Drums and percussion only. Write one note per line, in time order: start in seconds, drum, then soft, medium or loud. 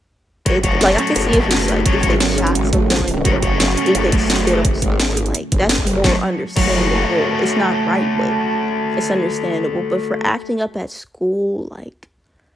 0.46 kick loud
0.46 closed hi-hat medium
0.63 kick medium
0.63 closed hi-hat medium
0.81 snare loud
0.81 closed hi-hat loud
0.98 closed hi-hat medium
1.07 closed hi-hat soft
1.16 closed hi-hat medium
1.33 kick loud
1.33 closed hi-hat medium
1.51 snare loud
1.51 closed hi-hat loud
1.59 closed hi-hat soft
1.68 open hi-hat medium
1.86 kick loud
1.86 closed hi-hat loud
2.03 kick medium
2.03 closed hi-hat medium
2.20 snare loud
2.20 closed hi-hat loud
2.38 closed hi-hat medium
2.47 closed hi-hat soft
2.55 closed hi-hat loud
2.73 kick loud
2.73 closed hi-hat medium
2.90 snare loud
2.90 closed hi-hat medium
2.99 kick medium
2.99 closed hi-hat soft
3.08 open hi-hat medium
3.25 kick loud
3.25 closed hi-hat medium
3.43 kick medium
3.43 closed hi-hat medium
3.60 snare loud
3.60 closed hi-hat loud
3.77 closed hi-hat medium
3.86 closed hi-hat soft
3.95 closed hi-hat medium
4.12 kick loud
4.12 closed hi-hat medium
4.30 snare loud
4.30 closed hi-hat medium
4.39 closed hi-hat soft
4.47 open hi-hat medium
4.65 kick loud
4.65 closed hi-hat medium
4.82 kick medium
4.82 closed hi-hat medium
5.00 snare loud
5.00 closed hi-hat medium
5.17 closed hi-hat medium
5.26 closed hi-hat soft
5.34 closed hi-hat medium
5.52 kick loud
5.52 closed hi-hat medium
5.69 snare loud
5.69 closed hi-hat medium
5.78 kick medium
5.78 closed hi-hat soft
5.87 open hi-hat medium
6.04 kick loud
6.04 snare medium
6.56 kick loud
6.56 crash medium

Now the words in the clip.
it like I can see if it's like if they shot someone or if they spit on someone. Like that's more understandable. It's not right, but it's understandable. But for acting up at school, like